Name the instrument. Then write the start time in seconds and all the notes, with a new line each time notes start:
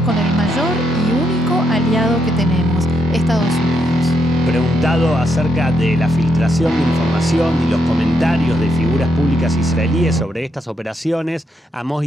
distorted electric guitar
0.10 E2 B2 E3
0.47 E2 B2 E3
3.39 E2 B2 E3
6.65 E2 B2 E3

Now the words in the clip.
con el mayor y único aliado que tenemos, Estados Unidos? Preguntado acerca de la filtración de información y los comentarios de figuras públicas israelíes sobre estas operaciones, Amos